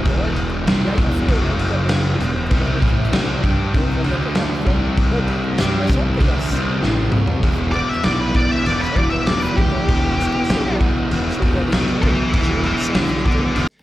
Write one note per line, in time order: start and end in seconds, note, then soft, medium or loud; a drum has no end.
0.00 0.64 E1 loud
0.00 0.67 E2 loud
0.00 0.66 B2 loud
0.00 0.67 E3 loud
0.05 kick loud
0.05 crash medium
0.36 crash medium
0.66 0.95 C2 medium
0.66 0.97 C3 medium
0.66 0.98 G3 loud
0.66 0.98 C4 loud
0.66 snare loud
0.66 crash medium
0.98 1.27 E1 loud
0.98 1.29 E2 loud
0.98 1.30 B2 medium
0.98 1.30 E3 loud
0.98 kick loud
0.98 crash medium
1.28 2.17 F#1 loud
1.28 2.20 F#2 loud
1.28 2.21 C#3 loud
1.28 2.21 F#3 loud
1.28 kick loud
1.28 crash medium
1.59 crash medium
1.89 snare loud
1.89 crash medium
2.20 2.49 E1 medium
2.20 2.46 E2 medium
2.20 2.46 B2 medium
2.20 crash medium
2.51 2.80 C2 loud
2.51 2.81 C3 loud
2.51 2.82 G3 loud
2.51 2.82 C4 loud
2.51 kick loud
2.51 crash medium
2.82 3.11 A1 loud
2.82 3.12 A2 loud
2.82 3.12 E3 medium
2.82 3.13 A3 loud
2.82 kick loud
2.82 crash medium
3.12 3.42 C2 medium
3.12 3.43 C3 loud
3.12 3.42 G3 loud
3.12 3.43 C4 loud
3.12 snare loud
3.12 crash medium
3.43 3.73 G2 loud
3.43 3.73 G3 loud
3.43 3.74 D4 loud
3.43 3.74 G4 loud
3.43 kick loud
3.43 crash medium
3.74 4.03 C2 loud
3.74 4.04 C3 medium
3.74 4.04 G3 loud
3.74 4.05 C4 loud
3.74 kick loud
3.74 crash medium
4.04 4.63 D2 loud
4.04 4.66 D3 medium
4.04 4.66 A3 loud
4.04 4.66 D4 loud
4.04 crash medium
4.35 snare loud
4.35 crash medium
4.66 5.55 C2 loud
4.66 5.58 C3 medium
4.66 5.58 G3 medium
4.66 5.58 C4 medium
4.66 kick loud
4.66 crash medium
4.97 kick loud
4.97 crash medium
5.28 crash medium
5.58 5.88 G2 loud
5.58 5.89 G3 loud
5.58 5.89 D4 loud
5.58 5.89 G4 loud
5.58 snare loud
5.58 crash medium
5.89 6.18 C2 loud
5.89 6.20 C3 loud
5.89 6.20 G3 loud
5.89 6.20 C4 loud
5.89 kick loud
5.89 crash medium
6.20 6.49 D2 medium
6.20 6.50 D3 loud
6.20 6.51 A3 loud
6.20 6.51 D4 loud
6.20 kick loud
6.20 crash medium
6.52 6.80 C2 loud
6.52 6.81 C3 medium
6.52 6.82 G3 medium
6.52 6.82 C4 loud
6.52 crash medium
6.82 7.11 A1 medium
6.82 7.12 A2 loud
6.82 7.12 E3 loud
6.82 7.13 A3 loud
6.82 snare medium
7.12 7.41 C2 medium
7.12 7.42 C3 medium
7.12 7.43 G3 loud
7.12 7.43 C4 medium
7.12 mid tom loud
7.27 floor tom loud
7.42 7.81 E1 medium
7.42 7.74 E2 medium
7.42 7.74 B2 loud
7.42 7.75 E3 loud
7.42 kick loud
7.42 crash medium
7.72 8.03 E2 medium
7.72 8.04 B2 medium
7.72 8.05 E3 medium
7.72 7.88 D5 medium
7.72 crash medium
7.89 8.04 E5 medium
8.03 8.43 B1 medium
8.03 8.34 E2 loud
8.03 8.34 B2 loud
8.03 8.35 E3 loud
8.03 8.20 D5 medium
8.03 snare loud
8.03 crash medium
8.20 8.36 B4 loud
8.34 8.65 E2 loud
8.34 8.66 B2 medium
8.34 8.67 E3 medium
8.34 8.51 D5 medium
8.34 kick medium
8.34 crash medium
8.51 8.66 E5 medium
8.66 8.85 E1 medium
8.66 8.96 E2 medium
8.66 8.96 B2 medium
8.66 8.97 E3 loud
8.66 8.81 D5 medium
8.66 crash medium
8.81 8.96 B4 medium
8.96 9.15 E1 medium
8.96 9.27 E2 medium
8.96 9.28 B2 loud
8.96 9.28 E3 loud
8.96 9.10 D5 medium
8.96 kick medium
8.96 crash medium
9.10 9.26 E5 medium
9.26 9.47 E1 medium
9.26 9.57 E2 medium
9.26 9.58 B2 loud
9.26 9.59 E3 loud
9.26 9.42 D5 medium
9.26 snare loud
9.26 crash medium
9.42 9.57 B4 medium
9.56 9.77 D2 medium
9.56 9.88 E2 medium
9.56 9.89 B2 medium
9.56 9.89 E3 medium
9.56 10.76 G4 medium
9.56 kick medium
9.56 crash medium
9.89 10.26 E1 loud
9.89 10.18 E2 loud
9.89 10.19 B2 loud
9.89 10.20 E3 loud
9.89 kick loud
9.89 crash medium
10.20 10.49 E2 medium
10.20 10.50 B2 medium
10.20 10.50 E3 medium
10.20 crash medium
10.49 10.87 B1 loud
10.49 10.80 E2 medium
10.49 10.82 B2 loud
10.49 10.82 E3 loud
10.49 snare loud
10.49 crash medium
10.81 11.11 E2 medium
10.81 11.11 B2 medium
10.81 11.12 E3 loud
10.81 kick medium
10.81 crash medium
11.11 11.30 E1 medium
11.11 11.41 E2 medium
11.11 11.41 B2 medium
11.11 11.43 E3 medium
11.11 crash medium
11.42 11.61 E1 loud
11.42 11.71 E2 medium
11.42 11.71 B2 loud
11.42 11.72 E3 loud
11.42 kick medium
11.42 crash medium
11.72 11.92 B1 medium
11.72 12.02 B2 loud
11.72 12.03 F#3 loud
11.72 12.04 B3 loud
11.72 snare loud
11.72 crash medium
12.02 12.22 D2 medium
12.02 12.32 B2 medium
12.02 12.33 F#3 medium
12.02 13.68 B3 medium
12.02 12.33 B4 medium
12.02 12.33 E5 loud
12.02 kick medium
12.02 crash medium
12.33 12.72 E1 medium
12.33 12.65 E2 loud
12.33 12.65 B2 loud
12.33 12.66 E3 loud
12.33 12.62 B4 medium
12.33 12.64 E5 medium
12.33 kick loud
12.33 crash medium
12.64 12.94 E2 medium
12.64 12.95 B2 medium
12.64 12.95 E3 loud
12.64 12.93 B4 medium
12.64 12.95 E5 medium
12.64 crash medium
12.94 13.32 B1 medium
12.94 13.26 E2 loud
12.94 13.26 B2 loud
12.94 13.26 E3 loud
12.94 13.24 A4 medium
12.94 13.25 D5 medium
12.94 snare loud
12.94 crash medium
13.25 13.56 E2 medium
13.25 13.57 B2 medium
13.25 13.57 E3 loud
13.25 13.54 A4 medium
13.25 13.54 D5 loud
13.25 kick medium
13.25 crash medium
13.55 13.68 E1 medium
13.55 13.68 E2 medium
13.55 13.68 B2 medium
13.55 13.68 E3 medium
13.55 13.68 A4 medium
13.55 13.68 D5 medium
13.55 crash medium